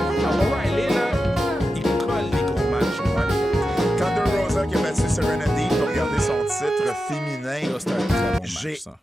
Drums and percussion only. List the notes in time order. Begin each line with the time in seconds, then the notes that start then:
0.16 snare, tambourine
0.30 snare
0.40 kick, closed hi-hat, tambourine
0.64 kick, closed hi-hat, tambourine
0.89 snare, closed hi-hat, tambourine
1.13 kick, closed hi-hat, tambourine
1.25 kick
1.36 kick, closed hi-hat, tambourine
1.60 kick, closed hi-hat, tambourine
1.84 snare, closed hi-hat, tambourine
2.09 snare, open hi-hat, tambourine
2.33 kick, closed hi-hat, tambourine
2.57 kick, closed hi-hat, tambourine
2.80 snare, closed hi-hat, tambourine
3.05 kick, closed hi-hat, tambourine
3.18 kick
3.29 kick, closed hi-hat, tambourine
3.53 kick, closed hi-hat, tambourine
3.66 snare
3.77 snare, closed hi-hat, tambourine
4.01 closed hi-hat, tambourine
4.25 kick, closed hi-hat, tambourine
4.49 kick, closed hi-hat, tambourine
4.74 snare, closed hi-hat, tambourine
4.97 kick, closed hi-hat, tambourine
5.10 kick
5.22 kick, closed hi-hat, tambourine
5.46 kick, closed hi-hat, tambourine
5.59 snare
5.69 snare, closed hi-hat, tambourine
5.94 snare, open hi-hat, tambourine
6.17 kick, crash
7.62 snare
7.86 snare
7.98 snare
8.09 kick, closed hi-hat, tambourine
8.33 kick, closed hi-hat, tambourine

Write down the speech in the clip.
O'Reilly, là, il colle des gros matchs. là. Ouais. Thunder Rosa qui a battu Serena Deeb pour garder son titre féminin. Yo, c'était un très bon match, J'ai